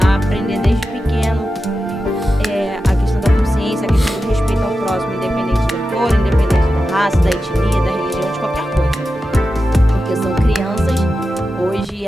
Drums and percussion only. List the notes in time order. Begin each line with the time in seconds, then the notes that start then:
0.02 kick, closed hi-hat
0.64 kick
0.83 finger snap, closed hi-hat
1.23 closed hi-hat
1.64 closed hi-hat
2.44 finger snap, closed hi-hat
2.85 kick, closed hi-hat
3.26 kick, closed hi-hat
3.89 kick
4.07 finger snap, closed hi-hat
4.48 closed hi-hat
4.88 closed hi-hat
5.69 finger snap, closed hi-hat
6.09 kick, closed hi-hat
6.32 kick
6.50 kick, closed hi-hat
7.13 kick
7.32 finger snap, closed hi-hat
7.72 closed hi-hat
8.12 closed hi-hat
8.93 finger snap, closed hi-hat
9.34 kick, closed hi-hat
9.75 kick, closed hi-hat
10.37 kick
10.55 finger snap, closed hi-hat
10.78 closed hi-hat
10.97 closed hi-hat
11.37 closed hi-hat